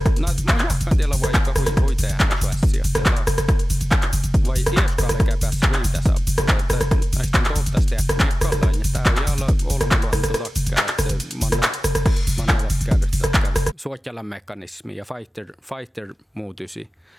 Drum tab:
CC |----------------|----------------|----------------|----------------|
RD |xxxxxxxxxxxxxxxx|xxxxxxxxxxxxxxxx|xxxxxxxxxxxxxxxx|xxxxxxxxxxxxxxxx|
HH |xxoxxxoxxxoxxxox|xxoxxxoxxxoxxxox|xxoxxxoxxxoxxxox|xxoxxxoxxxoxxxox|
SH |x-xxx-xxx-xxx-xx|x-xxx-xxx-xxx-xx|x-xxx-xxx-xxx-xx|x-xxx-xxx-xxx-xx|
CP |----xx------x---|----xx------x---|----xx------x---|----xx------x---|
SD |r----------r--rr|r----------r--rr|r----------r--rr|r----------r--rr|
BD |o---o---o---o---|o---o---o---o---|o---o---o---o---|o---o---o---o---|

CC |----------------|----------------|----------------|x---------------|
RD |xxxxxxxxxxxxxxxx|xxxxxxxxxxxxxxxx|xxxxxxxxxxxxxxxx|x-x-x-x-x-x-x-x-|
HH |xxoxxxoxxxoxxxox|xxoxxxoxxxoxxxox|xxoxxxoxxxoxxxox|xxoxxxoxxxoxxxox|
SH |x-xxx-xxx-xxx-xx|x-xxx-xxx-xxx-xx|x-xxx-xxx-xxx-xx|x-xxx-xxx-xxx-xx|
CP |----xx------x---|----xx------x---|----xx------x---|----x-------x---|
SD |r----------r--rr|r----------r--rr|r-----r----r--rr|r----------r--rr|
BD |o---o---o---o---|o---o---o---o---|----------------|o---o---o---o---|